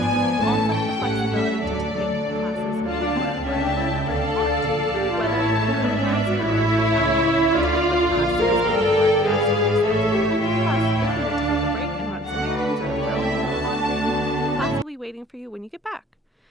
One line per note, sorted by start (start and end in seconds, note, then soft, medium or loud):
0.00 0.11 G#1 soft
0.00 0.11 F3 soft
0.00 0.10 B3 soft
0.00 0.11 D4 soft
0.00 0.11 D5 soft
0.00 0.40 G#5 medium
0.11 0.20 G#2 soft
0.11 0.41 F3 soft
0.11 0.41 B3 soft
0.11 0.41 D4 soft
0.11 0.41 D5 soft
0.41 0.69 A1 soft
0.41 0.49 A2 soft
0.41 0.69 E3 soft
0.41 0.70 A3 soft
0.41 0.69 C#4 soft
0.41 0.70 A4 soft
0.41 0.71 A5 medium
0.70 0.79 A2 soft
0.70 1.00 E3 soft
0.70 0.99 A3 soft
0.70 0.99 C#4 soft
0.70 0.99 A4 soft
0.70 1.01 G5 medium
1.00 1.30 A1 soft
1.00 1.09 A2 soft
1.00 1.29 G3 soft
1.00 1.29 A3 soft
1.00 1.30 C#4 soft
1.00 1.30 A4 soft
1.00 1.32 F#5 medium
1.30 1.40 A2 soft
1.30 1.62 G3 soft
1.30 1.60 A3 soft
1.30 1.62 C#4 soft
1.30 1.61 A4 soft
1.30 1.63 E5 soft
1.62 1.93 D2 soft
1.62 1.71 D3 soft
1.62 1.92 F#3 soft
1.62 1.92 A3 soft
1.62 1.94 D4 soft
1.62 1.93 A4 soft
1.62 2.55 D5 soft
1.93 2.02 D3 soft
1.93 2.23 F#3 soft
1.93 2.23 A3 soft
1.93 2.25 D4 soft
1.93 2.25 A4 soft
2.24 2.33 D3 soft
2.24 2.54 F#3 soft
2.24 2.54 A3 soft
2.24 2.56 D4 soft
2.24 2.56 A4 soft
2.55 2.64 D3 soft
2.55 2.86 F#3 soft
2.55 2.86 A3 soft
2.55 2.86 D4 soft
2.55 2.86 A4 soft
2.86 3.43 D2 soft
2.86 3.42 D3 soft
2.86 3.00 F4 medium
2.86 3.42 D5 soft
2.86 3.42 F5 soft
2.86 3.43 A5 soft
3.01 3.07 D4 soft
3.15 3.23 C4 soft
3.45 4.06 C#2 soft
3.45 4.06 C#3 soft
3.45 3.60 C#4 soft
3.45 4.07 E5 soft
3.45 4.07 G5 soft
3.45 4.07 A5 soft
3.62 3.77 D4 soft
3.77 3.85 E4 soft
4.07 4.66 D2 soft
4.07 4.66 D3 soft
4.07 4.93 A4 medium
4.07 5.22 D5 soft
4.07 5.24 F5 soft
4.07 5.23 A5 soft
4.66 5.25 A#1 soft
4.66 5.24 A#2 soft
4.95 5.10 G4 medium
5.11 5.25 F4 medium
5.24 5.82 A1 soft
5.24 5.81 A2 soft
5.24 5.54 E4 medium
5.24 5.81 C#5 soft
5.24 5.82 E5 soft
5.24 5.82 A5 soft
5.55 5.68 A3 medium
5.70 5.84 C#4 medium
5.83 6.40 G#1 soft
5.83 6.40 G#2 soft
5.83 5.89 B3 medium
5.83 6.41 D5 soft
5.83 6.40 E5 soft
5.83 6.41 E5 soft
5.99 6.12 C#4 medium
6.13 6.27 D4 medium
6.28 6.41 F#4 medium
6.41 6.97 A1 soft
6.41 6.97 A2 soft
6.41 7.56 E4 medium
6.41 7.55 C#5 medium
6.41 7.53 E5 soft
6.98 7.54 C#2 soft
6.98 7.54 C#3 soft
7.55 8.11 D2 soft
7.55 8.11 D3 medium
7.55 8.41 F4 medium
7.55 8.11 D5 soft
7.55 8.11 F5 soft
8.12 8.68 A#1 medium
8.12 8.68 A#2 soft
8.12 8.68 D5 soft
8.12 8.68 F5 soft
8.41 8.69 A#4 medium
8.41 8.69 C5 soft
8.69 9.26 G1 soft
8.69 9.26 G2 soft
8.69 9.26 A4 medium
8.69 9.25 A#4 soft
8.69 9.25 D5 soft
8.69 9.26 G5 soft
9.25 9.84 G#1 soft
9.25 9.84 G#2 soft
9.25 9.82 G#4 medium
9.25 9.84 B4 soft
9.25 9.83 D5 soft
9.25 9.83 F5 soft
9.84 10.39 A1 soft
9.84 10.39 A2 soft
9.84 10.13 A4 medium
9.84 10.39 C#5 soft
9.84 10.39 E5 soft
10.13 10.28 G4 medium
10.30 10.36 E4 soft
10.43 11.03 A1 soft
10.43 11.03 A2 soft
10.43 10.73 F4 medium
10.43 11.03 C#5 soft
10.43 11.03 E5 soft
10.43 11.04 G5 soft
10.74 11.04 E4 soft
11.04 12.06 D2 soft
11.04 11.59 D3 soft
11.04 11.96 D4 soft
11.04 12.06 D5 soft
11.04 12.06 F5 soft
11.04 12.06 A5 soft
11.66 11.94 F3 soft
11.96 12.26 G3 soft
12.25 12.82 D2 soft
12.25 12.82 D3 soft
12.25 12.81 A3 soft
12.25 12.81 D4 soft
12.25 12.82 F#4 soft
12.25 12.82 A4 soft
12.25 12.54 F#5 soft
12.57 12.85 B4 soft
12.85 13.47 C#2 soft
12.85 13.47 C#3 soft
12.85 13.45 A3 soft
12.85 13.45 E4 soft
12.85 13.46 G4 soft
12.85 13.45 A4 soft
12.85 13.02 C#5 soft
13.03 13.17 D5 soft
13.17 13.47 E5 soft
13.46 14.63 D2 soft
13.46 14.63 D3 soft
13.46 14.04 A3 soft
13.46 14.63 D4 soft
13.46 14.60 F#4 soft
13.46 14.60 A4 soft
13.46 14.61 A5 medium
14.05 14.63 B3 soft
14.62 14.82 A1 soft
14.62 14.82 A2 soft
14.62 14.82 C#4 soft
14.62 14.82 E4 soft
14.62 14.82 A4 soft
14.62 14.70 E5 soft